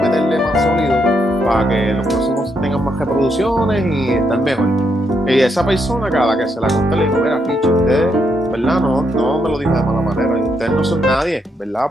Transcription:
Already playing: B4 D5 E5
0.02 G3 B3 F4
0.39 D5
0.53 D2 B4 D5 F5
0.90 F5
1.03 G3 B3 F4 D5
1.41 E4 G4 C5
1.54 C2
2.05 A#3 C4 E4
2.56 G1
3.07 A#3 C4 E4
3.57 G1
4.07 A#3 C4 E4
4.58 G2 B3
5.09 G3 B3 F4
5.60 C2
6.11 A#3 C4 E4
6.62 G1 G4
6.98 A4
7.12 A#3 C4 E4 A#4
7.49 A4
7.63 F2 A3
8.13 A3 D#4 F4
8.64 C2 C3
9.14 A3 D#4 F4
9.65 C2 E3
10.16 A#3 C4 E4
10.67 G1 A#4
11.03 C5

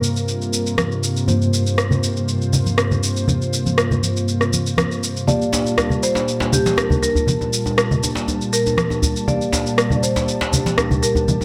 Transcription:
Already playing: G2 C3 A#3 F4 A#4 C5
0.03 shaker
0.17 shaker
0.28 shaker
0.42 shaker
0.53 shaker
0.67 shaker
0.78 cross-stick, high conga, shaker
0.92 shaker
1.04 shaker
1.17 shaker
1.28 G2 A#3 F4 C5, high conga, low conga, shaker
1.42 shaker
1.54 shaker
1.67 shaker
1.78 cross-stick, shaker
1.91 low conga, shaker
2.04 shaker
2.17 shaker
2.28 shaker
2.42 shaker
2.53 low conga, shaker
2.66 high conga, shaker
2.78 cross-stick, shaker
2.91 low conga, shaker
3.03 shaker
3.17 shaker
3.28 high conga, low conga, shaker
3.42 shaker
3.53 shaker
3.66 high conga, shaker
3.78 cross-stick, shaker
3.91 low conga, shaker
4.03 high conga, shaker
4.17 shaker
4.28 shaker
4.41 cross-stick, shaker
4.53 high conga, shaker
4.67 shaker
4.78 cross-stick, high conga, shaker
4.92 shaker
5.04 shaker
5.17 shaker
5.27 A#2 G3 A#3 G4 D5 F5 A5, high conga, low conga, shaker
5.42 shaker
5.53 djembe slap, djembe tone, shaker
5.66 shaker
5.78 cross-stick, djembe tone, shaker
5.90 low conga, shaker
6.03 C5, shaker
6.15 djembe slap, djembe tone, shaker
6.28 shaker
6.40 djembe slap, djembe tone, shaker
6.53 G4, low conga, shaker
6.66 djembe slap, high conga, shaker
6.77 A#4, cross-stick, djembe tone, shaker
6.90 djembe bass, low conga, shaker
7.03 A#4, djembe tone, shaker
7.15 djembe bass, shaker
7.27 high conga, low conga, shaker
7.41 djembe tone, shaker
7.53 shaker
7.66 djembe tone, shaker
7.78 cross-stick, shaker
7.91 low conga, shaker
8.03 djembe tone, shaker
8.15 djembe slap, shaker
8.28 djembe tone, shaker
8.42 shaker
8.53 A#4, shaker
8.66 djembe tone, shaker
8.77 cross-stick, high conga, shaker
8.90 djembe tone, shaker
9.03 djembe bass, shaker
9.16 shaker
9.28 A#3 G4 D5 F5 A5, djembe tone, high conga, low conga, shaker
9.42 shaker
9.52 djembe slap, djembe tone, shaker
9.67 shaker
9.78 cross-stick, shaker
9.90 djembe tone, low conga, shaker
9.96 D5
10.03 C5, shaker
10.16 djembe slap, djembe tone, shaker
10.29 shaker
10.41 djembe slap, shaker
10.52 djembe tone, low conga, shaker
10.66 djembe slap, high conga, shaker
10.78 cross-stick, djembe tone, shaker
10.91 low conga, djembe bass, shaker
11.03 A#4, shaker
11.15 djembe tone, djembe bass, shaker
11.28 high conga, low conga, shaker
11.41 djembe tone, shaker

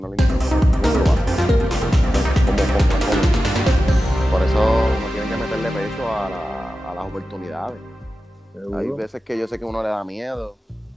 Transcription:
0.18 C3 D#3 G3 C4 D#4 G4 C5, kick, snare, closed hi-hat, riser
0.29 C2 C4, closed hi-hat
0.40 C2 C4, open hi-hat
0.51 C2 D#4, closed hi-hat
0.62 G4, kick, closed hi-hat
0.73 C2 C4, closed hi-hat
0.84 C2 A#3 D#4 A#4, snare, open hi-hat
0.95 C2 C4, closed hi-hat, high conga
1.06 F3 C4 F4, kick, snare, closed hi-hat
1.16 F2 C4, closed hi-hat
1.27 F2 C4, open hi-hat
1.38 F2 F4, snare, closed hi-hat
1.49 A#3 G4 A#4, kick, closed hi-hat
1.60 F2 C4, closed hi-hat
1.71 F1 F4, snare, open hi-hat
1.82 F1 C4, closed hi-hat, high conga
1.93 D#3 C4 D#4, kick, snare, closed hi-hat
2.03 C2 C4, closed hi-hat
2.14 C2 C4, snare, open hi-hat
2.25 C2 D#4, closed hi-hat
2.36 G4, kick, snare, closed hi-hat
2.47 C2 C4, closed hi-hat
2.58 C2 D#4, snare, open hi-hat
2.69 C2 C4, closed hi-hat, high conga
2.79 D3 A#3 F4, kick, snare, closed hi-hat
2.90 G1 A#3, snare, closed hi-hat
3.01 G1 A#3, snare, open hi-hat
3.12 G1 D4, snare, closed hi-hat, high conga
3.23 F4, kick, snare, closed hi-hat
3.34 G1 A#3, snare, closed hi-hat
3.45 G2 D4, snare, open hi-hat, high conga
3.56 G2 A#3, snare, closed hi-hat
3.66 C2 D#3 G3 C4 G4 C5, kick, snare, impact
3.88 C2 C4 C5, kick, crash

